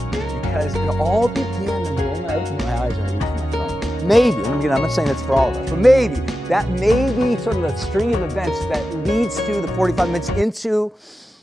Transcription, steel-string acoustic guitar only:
0.00 0.50 D#3 medium
0.00 0.43 F#3 medium
0.00 0.13 C#4 medium
0.00 0.50 D#4 medium
0.00 1.66 A#4 medium
0.13 1.05 C#4 medium
0.44 0.73 F#3 medium
0.74 4.24 F#3 medium
1.05 1.97 C#4 medium
1.36 2.28 F4 medium
1.67 4.14 A#4 medium
1.97 2.59 C#4 medium
2.28 2.44 D#4 medium
2.59 3.51 C#4 medium
2.90 3.28 F4 medium
3.21 5.36 D#3 medium
3.52 5.06 C#4 medium
3.83 4.74 D#4 medium
4.14 5.43 A#4 medium
4.45 6.62 F#3 medium
4.76 5.44 D#4 medium
5.06 5.98 C#4 medium
5.37 5.66 C#3 medium
5.67 8.12 C#3 medium
5.98 7.50 B3 medium
6.29 7.21 F#4 medium
6.59 8.20 G#4 medium
6.91 8.20 G#3 medium
7.21 7.82 F#4 medium
7.52 8.20 B3 medium
7.82 8.74 F#4 medium
8.13 10.35 D#3 medium
8.44 9.98 C#4 medium
8.75 9.66 D#4 medium
9.06 10.42 A#4 medium
9.36 10.28 F#3 medium
9.67 10.35 D#4 medium
9.98 10.42 C#4 medium
10.28 10.42 F#3 medium

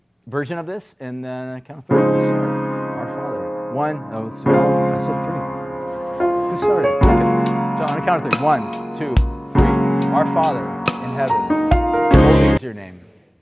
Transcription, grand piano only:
1.91 4.43 C#3 medium
1.91 4.44 F3 medium
1.91 4.45 G#3 medium
1.96 4.46 C4 medium
1.96 4.47 D#4 medium
4.46 6.98 C#3 medium
4.46 6.99 F3 soft
4.46 7.00 G#3 medium
4.52 7.01 C4 medium
4.52 6.18 F4 medium
6.20 6.60 F4 soft
6.62 6.82 G#4 medium
6.84 7.23 C#5 medium
7.01 9.54 C#3 medium
7.01 9.54 F#3 medium
7.05 9.56 G#3 medium
7.05 9.56 A#3 medium
7.05 9.57 F4 medium
9.55 12.08 C#3 medium
9.55 12.09 F#3 medium
9.55 12.10 G#3 medium
9.61 12.11 A#3 medium
9.61 12.09 C#4 medium
11.30 11.69 A#5 medium
11.50 11.70 D#4 soft
11.71 11.92 F4 medium
11.71 12.11 F5 medium
11.93 12.34 A#4 soft
12.11 12.58 F3 medium
12.11 12.58 G#3 medium
12.11 12.58 C#4 medium
12.16 12.58 C4 medium
12.16 12.58 D#4 medium

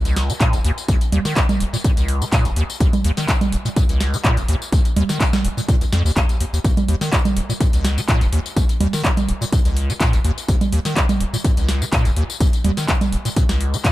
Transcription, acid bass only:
0.05 0.31 C#2 medium
0.29 0.33 F#3 loud
0.41 0.55 A#2 loud
0.53 0.59 D#1 loud
0.65 0.72 D#2 loud
0.89 0.96 D#2 medium
1.12 1.19 D#2 loud
1.25 1.35 D#3 medium
1.36 1.41 A#2 medium
1.61 1.65 D#1 medium
1.73 1.77 A#2 medium
1.84 1.91 A#2 medium
1.97 2.23 C#2 medium
2.21 2.25 F#3 loud
2.32 2.47 A#2 loud
2.45 2.51 D#1 loud
2.56 2.63 D#2 loud
2.81 2.88 D#2 medium
3.05 3.12 D#2 loud
3.17 3.27 D#3 medium
3.29 3.33 A#2 medium
3.53 3.57 D#1 medium
3.65 3.69 A#2 medium
3.76 3.83 A#2 medium
3.89 4.15 C#2 medium
4.13 4.17 F#3 loud
4.25 4.39 A#2 loud
4.37 4.43 D#1 loud
4.49 4.55 D#2 loud
4.73 4.80 D#2 medium
4.96 5.03 D#2 loud
5.09 5.19 D#3 medium
5.20 5.25 A#2 medium
5.44 5.49 D#1 medium
5.57 5.61 A#2 medium
5.68 5.75 A#2 medium
5.81 5.85 C#2 medium
5.92 6.03 F2 loud
6.05 6.11 D#2 loud
6.16 6.21 D#2 loud
6.40 6.45 D#2 medium
6.53 6.59 D#2 medium
6.64 6.71 D#2 medium
6.88 6.95 D#2 loud
7.01 7.11 D#3 medium
7.13 7.17 A#2 medium
7.37 7.41 D#1 medium
7.49 7.53 A#2 medium
7.61 7.68 A#2 medium
7.73 7.99 C#2 medium
7.97 8.01 F#3 loud
8.08 8.23 A#2 loud
8.21 8.27 D#1 loud
8.32 8.39 D#2 loud
8.57 8.64 D#2 medium
8.80 8.87 D#2 loud
8.93 9.03 D#3 medium
9.04 9.09 A#2 medium
9.29 9.33 D#1 medium
9.41 9.45 A#2 medium
9.53 9.60 A#2 medium
9.65 9.91 C#2 medium
9.89 9.93 F#3 loud
10.00 10.15 A#2 loud
10.13 10.19 D#1 loud
10.25 10.32 D#2 loud
10.48 10.55 D#2 medium
10.72 10.79 D#2 loud
10.85 10.95 D#3 medium
10.96 11.01 A#2 medium
11.21 11.25 D#1 medium
11.33 11.37 A#2 medium
11.45 11.52 A#2 medium
11.57 11.83 C#2 medium
11.81 11.85 F#3 loud
11.93 12.07 A#2 loud
12.05 12.11 D#1 loud
12.17 12.24 D#2 loud
12.40 12.47 D#2 medium
12.64 12.71 D#2 loud
12.77 12.87 D#3 medium
12.89 12.93 A#2 medium
13.12 13.17 D#1 medium
13.25 13.29 A#2 medium
13.37 13.44 A#2 medium
13.49 13.75 C#2 medium
13.73 13.77 F#3 loud
13.85 13.91 A#2 loud

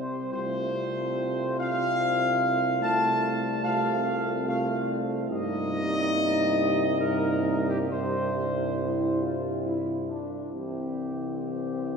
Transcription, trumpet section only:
0.00 0.29 C5 medium
0.32 1.55 C5 loud
1.59 2.78 F5 loud
2.82 3.60 A5 loud
3.64 4.43 F5 medium
4.48 4.87 F5 medium
5.31 6.95 D#5 loud
7.00 7.67 A#4 medium
7.68 7.78 G4 medium
7.91 9.63 C5 medium
10.52 11.96 G4 medium

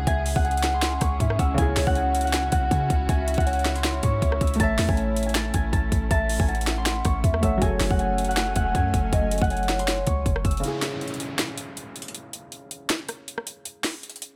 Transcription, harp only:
0.00 0.35 F#5 medium
0.07 0.44 G#5 loud
0.36 1.87 F#5 medium
0.45 1.57 G#5 medium
0.74 1.08 C6 medium
1.02 2.28 C#6 medium
1.39 2.53 E6 medium
1.58 1.95 G#5 loud
1.87 2.24 F#5 medium
1.96 2.33 G#5 medium
2.25 2.52 F#5 medium
2.33 2.71 G#5 medium
2.52 3.37 F#5 medium
2.71 3.09 G#5 medium
3.09 3.46 G#5 loud
3.38 4.98 F#5 medium
3.47 4.66 G#5 medium
3.75 4.09 C6 medium
4.03 5.29 C#6 medium
4.41 5.55 E6 medium
4.60 4.95 A5 loud
4.89 5.03 G#5 medium
4.97 5.32 A5 medium
5.26 5.41 G#5 medium
5.35 5.60 A5 medium
5.54 5.78 G#5 medium
5.72 6.10 A5 medium
6.11 6.46 A5 loud
6.40 6.54 G#5 medium
6.48 7.68 A5 medium
6.78 7.11 C6 medium
7.05 8.31 C#6 medium
7.43 8.57 E6 medium
7.62 7.99 G#5 loud
7.91 8.28 F#5 medium
8.00 8.37 G#5 medium
8.28 8.56 F#5 medium
8.38 8.75 G#5 medium
8.56 9.42 F#5 medium
8.75 9.12 G#5 medium
9.13 9.50 G#5 loud
9.42 11.03 F#5 medium
9.51 11.01 G#5 medium
9.79 10.13 C6 medium
10.07 11.33 C#6 medium
10.45 11.59 E6 medium

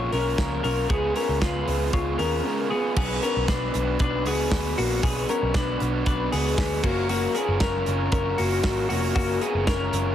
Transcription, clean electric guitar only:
0.00 0.13 F4 medium
0.00 0.12 C#5 medium
0.12 0.61 C#4 medium
0.12 0.61 A#4 medium
0.64 0.90 C#4 medium
0.64 0.89 A#4 medium
0.90 1.16 B3 medium
0.90 1.16 G#4 medium
1.16 1.42 C#4 medium
1.16 1.41 A#4 medium
1.41 1.90 F4 medium
1.41 1.90 B4 medium
1.94 2.20 F4 medium
1.94 2.18 C#5 medium
2.18 2.68 C#4 medium
2.18 2.67 A#4 medium
2.71 2.96 B3 medium
2.71 2.96 G#4 medium
2.97 3.23 B3 medium
2.97 3.22 G#4 medium
3.23 3.49 C#4 medium
3.23 3.48 A#4 medium
3.48 3.97 D4 medium
3.48 3.97 B4 medium
4.00 4.26 D4 medium
4.00 4.26 B4 medium
4.27 4.75 B3 medium
4.27 4.75 G#4 medium
4.78 5.04 A#3 medium
4.78 5.03 F#4 medium
5.03 5.29 B3 medium
5.03 5.29 G#4 loud
5.29 5.55 C#4 medium
5.29 5.55 A#4 medium
5.55 6.04 D4 medium
5.55 6.03 B4 medium
6.07 6.33 D4 medium
6.07 6.32 B4 medium
6.32 6.81 B3 medium
6.32 6.81 G#4 medium
6.83 7.09 A#3 medium
6.83 7.08 F#4 medium
7.09 7.36 A#3 medium
7.09 7.35 F#4 medium
7.35 7.61 B3 medium
7.35 7.60 G#4 medium
7.60 8.10 C#4 medium
7.60 8.09 A#4 medium
8.12 8.39 C#4 medium
8.12 8.38 A#4 medium
8.38 8.87 A#3 medium
8.38 8.87 F#4 medium
8.89 9.15 A#3 medium
8.89 9.14 F#4 medium
9.15 9.42 A#3 medium
9.15 9.42 F#4 loud
9.41 9.68 B3 medium
9.41 9.67 G#4 medium
9.67 10.14 C#4 medium
9.67 10.14 A#4 medium

